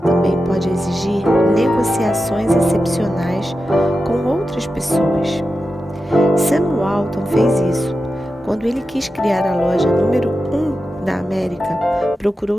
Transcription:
\new Staff \with { instrumentName = "Upright piano" } { \time 6/8 \key c \major \tempo 4. = 49 << { r2 bes''16 g''16 e''8 | r2. | r2. | r2 r16 <e'' a''>16 <d'' g''>16 <b' e''>16~ |
<b' e''>16 r2 <e'' a''>16 <c'' f''>16 <a' d''>16 | } \\ { <f,, f, f' g' a' d''>4. <a,, a, g' a' bes' c'' cis''>4. | <f,, f, e' f' c'' d''>4. <g,, g, f' g' b' d''>4. | <g,, g, e' g' c'' e''>4. <g,, g, f' a' b' e''>4. | <c, c e' a' c'' des'' d''>2. |
<g,, g, f' g' a' c''>2. | } >> }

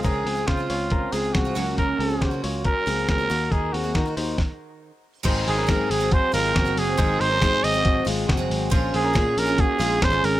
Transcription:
<<
  \new Staff \with { instrumentName = "Trumpet" } { \time 4/4 \key aes \mixolydian \tempo 4 = 138 aes'4 f'4. aes'8 ges'4 | bes'4. r8 bes'4 bes'4 | aes'8 ges'4 r2 r8 | r8 aes'8 bes'8 aes'8 c''8 bes'4 aes'8~ |
aes'8 c''4 ees''4 r4. | r8 aes'4 bes'8 aes'4 c''8 bes'8 | }
  \new Staff \with { instrumentName = "Clean electric guitar" } { \time 4/4 \key aes \mixolydian <des' bes'>8 <c' aes'>8 <f' c''>8 <f' des''>8 <des' bes'>8 <c' aes'>4 <bes ges'>8 | <des' bes'>8 <c' aes'>8 <ges' c''>8 <f' des''>8 <des' bes'>8 <c' aes'>4 <bes ges'>8 | <ees' bes'>8 <c' aes'>8 <ees' bes'>8 <ees' c''>8 r2 | <ees' c''>8. <des' bes'>16 <c' aes'>4 <c' ges'>8 <aes f'>8 <c' ges'>4 |
<ees' c''>8. <des' bes'>16 <c' aes'>4 <c' ges'>8 <aes f'>8 <c' ges'>4 | <f' c''>8. <des' bes'>16 <des' aes'>4 <bes ges'>8 <aes f'>8 <des' aes'>4 | }
  \new Staff \with { instrumentName = "Twelve-string acoustic guitar" } { \time 4/4 \key aes \mixolydian <f aes c' f'>8. <aes c' f'>8 <aes c' f'>4~ <aes c' f'>16 <f aes c' f'>8. <aes c' f'>16 <des ges bes des' ges'>8~ | <des ges bes des' ges'>8. <bes des' ges'>8 <bes des' ges'>4~ <bes des' ges'>16 <ges bes des' ges'>8. <bes des' ges'>16 <ees bes ees' ges'>8~ | <ees bes ees' ges'>8. <bes ees' ges'>8 <bes ees' ges'>8. r2 | <aes, ees ges aes c' aes'>4 <ges aes c' aes'>8. <ges aes c' aes'>8. <ges aes c' aes'>8. <ges aes c' aes'>8. |
<aes, ees ges aes c' aes'>4 <ges aes c' aes'>8. <ges aes c' aes'>8. <ges aes c' aes'>8. <ges aes c' aes'>8. | <bes, aes des' f' aes'>4 <aes des' f' aes'>8. <des' f' aes'>8. <aes des' f' aes'>8. <des' f' aes'>8. | }
  \new Staff \with { instrumentName = "Picked electric bass" } { \clef bass \time 4/4 \key aes \mixolydian des,8 des,8 des8 des,4 des,8 c,8 des,8~ | des,8 des,8 des8 des,8. r16 des,8 des,8 ees,8 | ees,8 ees,8 ees8 ees,8 r2 | aes,,8 aes,,8 aes,8 aes,,8. r16 aes,,8 ges,,8 ges,,8 |
aes,,8 aes,,8 aes,8 aes,,4 aes,,8 ges,,8 aes,,8 | bes,,8 bes,,8 bes,8 bes,,8. r16 bes,,8 aes,,8 aes,,8 | }
  \new DrumStaff \with { instrumentName = "Drums" } \drummode { \time 4/4 <hh bd>8 hho8 <hh bd sn>8 hho8 <hh bd>8 hho8 <hh bd sn>8 hho8 | <hh bd>8 hho8 <hh bd sn>8 hho8 <hh bd>8 hho8 <hh bd sn>8 hho8 | <hh bd>8 hho8 <hh bd sn>8 hho8 <bd sn>4 r4 | <cymc hh bd>8 hho8 <hh bd sn>8 hho8 <hh bd>8 hho8 <hh bd sn>8 hho8 |
<hh bd>8 hho8 <hh bd sn>8 hho8 <hh bd>8 hho8 <hh bd sn>8 hho8 | <hh bd>8 hho8 <hh bd sn>8 hho8 <hh bd>8 hho8 <hh bd sn>8 hho8 | }
>>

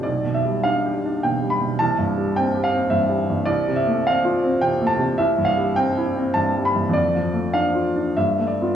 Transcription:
<<
  \new Staff \with { instrumentName = "Grand piano" } { \time 3/4 \key c \major \tempo 4 = 104 d''8 e''8 f''4 g''8 b''8 | a''4 g''8 f''8 e''4 | d''8 e''8 f''4 g''8 a''8 | e''8 f''8 g''4 a''8 b''8 |
d''4 f''4 e''8 d''8 | }
  \new Staff \with { instrumentName = "Grand piano" } { \clef bass \time 3/4 \key c \major \tuplet 3/2 { b,,8 b,8 g8 d'8 g'8 d'8 b,8 g8 b,8 } | \tuplet 3/2 { c,8 g,8 g8 c'8 g'8 c'8 g,8 g8 g,8 } | \tuplet 3/2 { c,8 c8 a8 c'8 f'8 c'8 c8 a8 c8 } | \tuplet 3/2 { c,8 g,8 g8 c'8 e'8 c'8 g,8 g8 g,8 } |
\tuplet 3/2 { f,8 f8 a8 d'8 f'8 d'8 g,8 a8 <b f'>8 } | }
>>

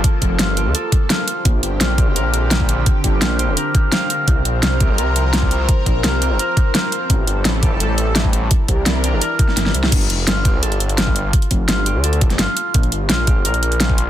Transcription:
<<
  \new Staff \with { instrumentName = "Harp" } { \time 4/4 \key g \dorian \tempo 4 = 170 r4 f'8 g'8 a'16 r8. f'8 r8 | r4 f'8 g'8 bes'16 r8. f'8 r8 | r4 f'8 g'8 bes'16 r8. f''8 bes'8 | r4 f'8 g'8 bes'16 r8. f'8 r8 |
r4 f'8 g'8 bes'16 r8. f'8 r8 | r4 e'8 g'8 a'16 r8. e'8 r8 | r4 e'8 g'8 bes'16 r8. e'8 r8 | r4 f'8 g'8 a'16 r8. f'8 r8 |
r4 f'8 g'8 a'16 r8. f'8 r8 | r4 f'8 g'8 bes'16 r8. f'8 r8 | }
  \new Staff \with { instrumentName = "Analog synth pad" } { \time 4/4 \key g \dorian << { <f a'>2.~ <f a'>8 <d g'>8~ | <d g'>1~ | <d g'>1 | <f bes'>1~ |
<f bes'>1 | <g a'>1 | <e bes'>1 | r1 |
r1 | r1 | } \\ { bes2.~ bes8 c'8~ | c'1~ | c'1~ | c'1~ |
c'1~ | c'1 | d'1 | r1 |
r1 | r1 | } >> }
  \new Staff \with { instrumentName = "Detuned saw bass" } { \clef bass \time 4/4 \key g \dorian r8 f,,8 g,,8. d,16 r2 | bes,,8 g,,8 bes,,8. f,,16 bes,,2 | r8 g,,8 bes,,8. f,,16 r2 | c,8 bes,,8 c,8. g,,16 c,2 |
r8 bes,,8 c,8. g,,16 r2 | a,,8 g,,8 a,,8. e,,16 a,,2 | r8 c,8 c,8. g,,16 r4 g,,8 c,16 c,16 | g,,8 f,,8 g,,8. d,16 g,,2 |
r8 f,,8 g,,8. d,8. d,,16 f,,16 g,,16 r8. | bes,,8 g,,8 bes,,8. f,,16 bes,,2 | }
  \new DrumStaff \with { instrumentName = "Drums" } \drummode { \time 4/4 <hh bd>8 <hh bd>8 <hh sn>8 hh8 hh8 <hh bd>8 <hh sn>8 hh8 | <hh bd>8 hh8 <hh sn>8 <hh bd>8 hh8 hh8 <hh sn>16 bd16 hh8 | <hh bd>8 <hh bd>8 <hh sn>8 hh8 hh8 <hh bd>8 <hh sn>8 hh8 | <hh bd>8 hh8 <hh sn>8 <hh bd>8 hh8 hh8 <hh sn>16 bd16 hh8 |
<hh bd>8 <hh bd>8 <hh sn>8 hh8 hh8 <hh bd>8 <hh sn>8 hh8 | <hh bd>8 hh8 <hh sn>8 <hh bd>8 hh8 hh8 <hh sn>16 bd16 hh8 | <hh bd>8 <hh bd>8 <hh sn>8 hh8 hh8 <hh bd>16 sn16 <hh sn>16 sn16 hh16 sn16 | <cymc hh bd>16 hh16 hh8 <hh sn>8 <hh bd>8 hh16 hh16 hh16 hh16 <hh sn>16 bd16 hh8 |
<hh bd>16 hh16 <hh bd>8 <hh sn>8 hh8 hh16 hh16 <hh bd>16 <hh sn>16 <hh sn>8 hh8 | <hh bd>16 hh16 hh8 <hh sn>8 <hh bd>8 hh16 hh16 hh16 hh16 <hh sn>16 bd16 hh8 | }
>>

